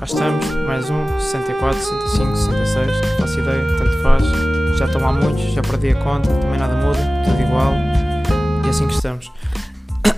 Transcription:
Already playing: G#2 G#3 D#4 G4 C5
0.09 D#3 A#3 D#4
0.14 F#4 G4 C#5
0.20 G5
0.50 A#4
0.84 G4
1.84 G#4
2.12 G#1 G#3 D#4, kick, closed hi-hat
2.16 G#2 C5 G5
2.50 C5, closed hi-hat
2.84 closed hi-hat
2.88 C5
3.18 D#2 A#4, snare, closed hi-hat
3.51 snare, closed hi-hat
3.86 kick, closed hi-hat
4.18 D#2 D#3 A#3 D#4 G4 C#5, kick, closed hi-hat
4.24 A#4
4.54 closed hi-hat
4.88 C5, snare, closed hi-hat
4.97 A#4
5.08 G#4
5.16 A#3 A#4
5.21 G#1 G#2 F4 F#4 C5, snare, closed hi-hat
5.55 closed hi-hat
5.90 kick, closed hi-hat
5.94 C#4
6.23 C#2 C#3 G#3 C#4 F4 C5, kick, closed hi-hat
6.28 C4
6.54 F4
6.58 D#4, closed hi-hat
6.93 closed hi-hat
6.97 F4
7.25 D2 D3 G#3 D4 F4 B4, snare, closed hi-hat
7.60 snare, closed hi-hat
7.95 kick, closed hi-hat
8.27 D#2 D#3 G#3 D#4 G#4 C5, kick, closed hi-hat
8.63 G#4, closed hi-hat
8.97 closed hi-hat

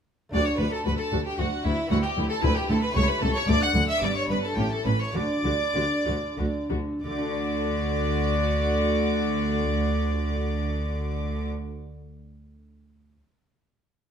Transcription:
0.29 A3 D4 F#4
0.33 D2 F#4 D5 D6
0.46 C#5 C#6
0.57 D2 F#4 B4 B5
0.72 A4 A5
0.85 D2 F#4 B4 B5
0.98 A4 A5
1.12 D2 F#4
1.25 G4 G5
1.38 D2 F#4 F#5
1.64 D2 E4 F#4 E5
1.86 B3 E4 G4
1.91 D2 E4 F#4 F#5
2.03 G4 G5
2.17 D2 E4
2.29 A4 A5
2.42 D2 E4 B4 B5
2.55 G4 G5
2.68 D2 E4 A4 A5
2.80 B4 B5
2.90 A3 E4 G4 C#6
2.95 C#2 A3 C#5
3.07 B4 B5
3.21 C#2 A3 A4 A5
3.33 C#5 C#6
3.42 A3 D4 F#4
3.47 D2 A3 D5 D6
3.61 F#5 F#6
3.74 D2 A3
3.88 E5 E6
3.98 G1 G2 B3 D4 G4 D6
4.02 G2 B3 D5
4.14 C#5 C#6
4.18 C#5
4.28 G1 G2 B3 B4 B5
4.43 A4 A5
4.52 A3 C#4 E4 G5
4.57 A1 A2 C#4 G4
4.71 A4 A5
4.85 A1 A2 C#4 B4 B5
5.00 C#5 C#6
5.10 D2 A3 D4 F#4
5.14 D3 F#4 D5 D6
5.44 D2 D3 F#4
5.75 D2 D3 F#4
6.05 D2 D3 F#4
6.37 D2 D3 F#4
6.70 D2 D3 F#4
7.02 D2 D3 F#4 D5 D6
7.11 A3
7.18 D4
7.25 F#4
7.32 D5

